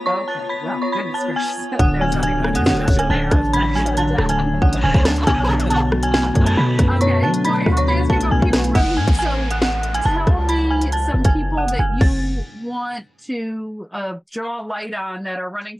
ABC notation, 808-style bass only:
X:1
M:4/4
L:1/16
Q:1/4=138
K:F#m
V:1 name="808-style bass" clef=bass
z16 | D,,,6- D,,, F,,3/2 D,,,3/2 D,,,2 D,,,2 A,,,2- | A,,,6 D,,,4 A,,,2 D,,, D,,3 | B,,,8- B,,,2 F,,2 B,,2 F,,2- |
F,,2 F,4 D,,4 B,,,2 B,,, B,,,3 | F,,,2 A,, A,,,8- A,,, F,,,2 C,,2- | C,,6 F,,, F,,,4- F,,, F,,,2 F,,,2- | F,,,2 z12 z2 |]